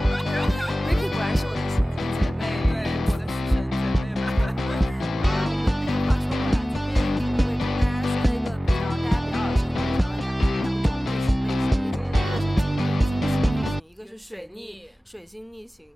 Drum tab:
CC |----------------|----------------|----------------|x---------------|
HH |--x---x---x---x-|--x---x---x---x-|--x---x---x---x-|--x-x-x-x-x-x-x-|
SD |----o-------o---|----o-------o---|----o-------o-o-|----o-------o---|
BD |o---o---o---o---|o---o---o---o---|o---o---o---o---|o---o---o---o---|

CC |----------------|----------------|----------------|----------------|
HH |x-x-x-x-x-x-x-x-|x-x-x-x-x-x-x-x-|x-x-x-x-x-x-x-x-|x-x-x-x-x-x-x-x-|
SD |----o-------o---|----o-------o---|----o-------o--o|----o-------o---|
BD |o---o---o---o---|o---o---o---o---|o---o---o---o---|o---o---o---o---|